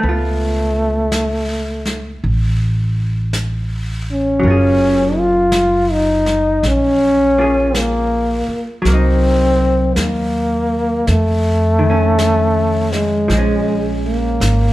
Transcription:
Already playing: hollow-body jazz guitar A3
0.03 upright bass C#2, trombone A3, hollow-body jazz guitar B3, brush sweep
0.09 hollow-body jazz guitar F4
1.12 brush sweep, snare, hi-hat pedal
1.85 snare
2.22 upright bass A1, brush sweep
3.33 brush sweep, snare, hi-hat pedal
4.12 trombone C#4
4.40 upright bass F#1, hollow-body jazz guitar F#3, brush sweep
4.45 hollow-body jazz guitar A#3 F4
4.50 hollow-body jazz guitar G#4
5.18 trombone F4
5.52 brush sweep, snare, hi-hat pedal
5.92 trombone D#4
6.26 snare
6.63 upright bass A#1, brush sweep, snare
6.67 trombone C#4
7.38 hollow-body jazz guitar A#3 F4 G#4
7.75 trombone A#3, brush sweep, snare, hi-hat pedal
8.48 muted upright bass stroke
8.82 upright bass C2, hollow-body jazz guitar F#3, brush sweep, snare
8.86 hollow-body jazz guitar A#3, trombone C4
8.94 hollow-body jazz guitar D#4
9.96 upright bass D#2, trombone A#3, brush sweep, snare, hi-hat pedal
11.07 upright bass F2, trombone A3, brush sweep, snare
11.79 hollow-body jazz guitar D#3
11.90 hollow-body jazz guitar C#4
12.19 brush sweep, snare, hi-hat pedal
12.92 trombone G#3, snare
13.28 upright bass A#1, hollow-body jazz guitar F3, brush sweep, snare
13.33 hollow-body jazz guitar G#3
13.38 hollow-body jazz guitar C#4
14.05 trombone A#3
14.40 upright bass G#1, brush sweep, snare, hi-hat pedal

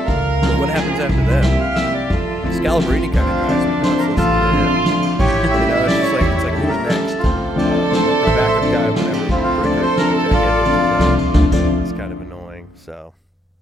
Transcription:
0.05 upright bass C#2, violin A#4, bandoneon F5, kick, closed hi-hat
0.42 upright piano F3 G#3 C#4 F4, snare, closed hi-hat
0.74 upright piano F3 G#3 C#4 F4, violin G#4, snare, closed hi-hat
1.02 violin F4
1.09 upright bass C2, violin E4, kick, closed hi-hat
1.30 bandoneon C5
1.41 upright piano G3 A#3 C4, violin G4, bandoneon E5, snare, closed hi-hat
1.45 upright piano E4
1.60 bandoneon F5
1.75 upright piano G3 A#3 C4 E4, bandoneon E5, snare, closed hi-hat
1.94 bandoneon D5
2.10 upright bass F2, violin F4, bandoneon A4, kick, closed hi-hat
2.44 upright piano F3 A3 C4 F4, violin E4, kick
2.61 violin F4
2.67 kick
2.77 upright piano F3 A3 C4 F4, violin G4, snare
2.91 kick
2.95 violin F4
3.12 upright bass D2, bandoneon C4, violin D4, kick, ride
3.19 bandoneon F4
3.48 upright piano F3 A3 C4 D4, bandoneon D5, ride
3.81 upright piano F3 A3 C4 D4, bandoneon C5, snare, ride
3.99 bandoneon A#4
4.16 upright bass A1, violin F4, bandoneon F4 A4, kick, ride
4.51 upright piano F3 A3 C4 D4, bandoneon A4, ride
4.85 upright piano F3 A3 C4 D4, snare, ride
5.02 ride
5.19 upright bass A1, violin E4, bandoneon G4 C#5, kick, ride
5.51 upright piano G3 A3 C#4 E4, bandoneon E5, ride
5.87 upright piano G3 A3 C#4 E4, bandoneon D5, snare, ride
6.02 bandoneon C#5
6.17 upright bass E2, bandoneon C#5, kick
6.22 bandoneon G4, ride
6.51 upright piano G3, bandoneon A4
6.56 upright piano A3 C#4 E4, ride
6.69 bandoneon A#4
6.86 upright piano G3 A3, bandoneon A4, snare, ride
6.90 upright piano C#4 E4
7.08 ride
7.19 bandoneon F4, violin A4
7.24 upright bass D2, bandoneon C4, kick, ride
7.56 upright piano F3 A3 C4 D4, bandoneon D5, ride
7.90 upright piano F3 A3 C4 D4, bandoneon C5, snare, ride
8.07 bandoneon D5
8.24 upright bass A1, bandoneon C5 E5, kick, ride
8.38 bandoneon E5
8.48 bandoneon E5
8.60 upright piano F3 A3 C4 D4, bandoneon D5, ride
8.96 upright piano F3 A3 C4 D4, violin F4, snare, ride
9.13 violin G4, ride
9.29 upright bass D2, bandoneon C4 F4, violin A4, kick, ride
9.36 bandoneon E4
9.43 bandoneon F4
9.63 upright piano F3 A3 C4 D4, bandoneon D5, ride
9.82 bandoneon C5
9.97 upright piano F3 A3 C4 D4, bandoneon A#4, snare, ride
10.17 bandoneon A4
10.31 upright bass A1, bandoneon F4 D5, kick, ride
10.65 upright piano F3 A3 C4 D4, ride
10.99 upright bass C2, upright piano F3 A3 C4 D4, violin F4, snare, ride
11.18 upright bass D2, ride
11.33 upright bass D2, upright piano F3 A3 C4 D4, violin F4, bandoneon D5, kick, snare
11.52 upright bass D2, upright piano F3 A3 C4 D4, violin F4, bandoneon D5, kick, crash

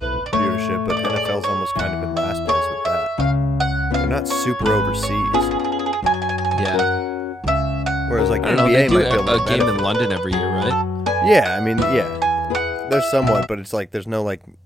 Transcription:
Already playing: upright bass B1, nylon-string guitar E4 A4 C5
0.00 mandolin B4
0.14 upright bass A1
0.26 mandolin D5
0.33 upright bass A1, nylon-string guitar A3, mandolin C#5
0.90 mandolin D5
0.97 mandolin D5
1.03 nylon-string guitar G#4 A4 C#5, mandolin D5
1.10 mandolin D5
1.16 mandolin D5
1.25 mandolin D5
1.44 mandolin C#5
1.75 upright bass E2, nylon-string guitar E3, mandolin F#5
2.17 mandolin E5
2.47 nylon-string guitar G#4 A4 C#5, mandolin C#5
2.85 mandolin E5
3.18 upright bass C#2, nylon-string guitar C#3, mandolin F5
3.60 mandolin F#5
3.91 nylon-string guitar B3 C#4 F4, mandolin F5
4.30 mandolin C#5
4.60 upright bass G#1, nylon-string guitar G#3
4.66 mandolin B4
5.03 mandolin C#5
5.33 nylon-string guitar B3 C#4 F4, mandolin G#4
5.42 mandolin G#4
5.51 mandolin G#4
5.59 mandolin G#4
5.64 mandolin G#4
5.72 mandolin G#4
5.79 mandolin G#4
5.86 mandolin G#4
5.93 mandolin G#4
6.02 upright bass F#2, nylon-string guitar F#3, mandolin G#5
6.14 mandolin G#5
6.22 mandolin G#5
6.29 mandolin G#5
6.38 mandolin G#5
6.45 mandolin G#5
6.51 mandolin G#5
6.58 mandolin G#5
6.65 mandolin G#5
6.73 nylon-string guitar C#4 F#4 A#4
6.79 mandolin F#5
7.44 upright bass C#2, nylon-string guitar C#3
7.48 mandolin E5
7.86 mandolin F#5
8.18 nylon-string guitar C#4 F#4 A#4
8.58 mandolin E5
8.88 upright bass B1, nylon-string guitar B3, mandolin D5
9.11 mandolin C#5
9.19 mandolin C#5
9.27 mandolin C#5
9.34 mandolin C#5
9.38 mandolin C#5
9.46 mandolin C#5
9.59 nylon-string guitar A4 B4 D5, mandolin D5
9.79 mandolin B4
9.90 mandolin B4
9.95 mandolin B4
10.03 mandolin B4
10.10 mandolin B4
10.16 mandolin B4
10.31 upright bass F#2, nylon-string guitar F#3, mandolin G#4
10.62 mandolin B4
10.70 mandolin A4
11.06 nylon-string guitar A4 B4 D5, mandolin G#5
11.46 mandolin F#5
11.77 upright bass E2, nylon-string guitar E3, riq
11.82 mandolin E5
12.15 riq
12.22 mandolin G#5
12.50 nylon-string guitar E4 G#4 B4
12.55 mandolin F#5
12.92 mandolin E5
13.22 upright bass B1, nylon-string guitar B2
13.27 mandolin E5
13.35 mandolin E5
13.43 mandolin E5

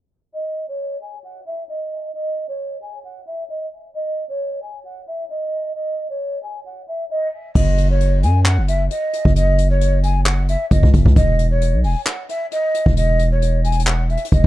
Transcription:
0.33 flute D#5
0.68 flute C#5
1.01 flute G#5
1.24 flute F#5
1.46 flute E5
1.69 flute D#5
2.14 flute D#5
2.48 flute C#5
2.81 flute G#5
3.04 flute F#5
3.27 flute E5
3.49 flute D#5
3.94 flute D#5
4.29 flute C#5
4.62 flute G#5
4.85 flute F#5
5.07 flute E5
5.30 flute D#5
5.75 flute D#5
6.10 flute C#5
6.43 flute G#5
6.65 flute F#5
6.88 flute E5
7.10 flute D#5
7.55 808-style bass F#1, flute D#5, kick, crash
7.78 closed hi-hat
7.90 flute C#5
8.00 closed hi-hat
8.23 808-style bass F#2, flute G#5, closed hi-hat
8.46 flute F#5, clap, closed hi-hat
8.58 808-style bass F#1
8.68 flute E5, closed hi-hat
8.90 flute D#5, closed hi-hat
9.13 closed hi-hat
9.25 808-style bass F#1, kick
9.36 flute D#5, closed hi-hat
9.58 closed hi-hat
9.70 flute C#5
9.81 closed hi-hat
10.03 flute G#5, closed hi-hat
10.26 flute F#5, clap, closed hi-hat
10.48 flute E5, closed hi-hat
10.71 808-style bass F#1, flute D#5, kick, closed hi-hat
10.83 808-style bass C#2, kick
10.94 808-style bass F#1, kick, closed hi-hat
11.06 808-style bass C#2, kick
11.16 808-style bass E1, flute D#5, kick, closed hi-hat
11.39 closed hi-hat
11.51 flute C#5
11.61 closed hi-hat
11.73 808-style bass B1
11.84 808-style bass E1, flute G#5, open hi-hat
12.06 flute F#5, clap, closed hi-hat
12.29 flute E5, closed hi-hat
12.52 flute D#5, closed hi-hat
12.74 closed hi-hat
12.86 808-style bass E1, kick
12.97 flute D#5, closed hi-hat
13.19 closed hi-hat
13.31 flute C#5
13.42 closed hi-hat
13.64 flute G#5, closed hi-hat
13.72 closed hi-hat
13.79 closed hi-hat
13.87 flute F#5, clap, closed hi-hat
14.10 flute E5, closed hi-hat
14.17 closed hi-hat
14.25 closed hi-hat
14.32 808-style bass E1, flute D#5, kick, closed hi-hat

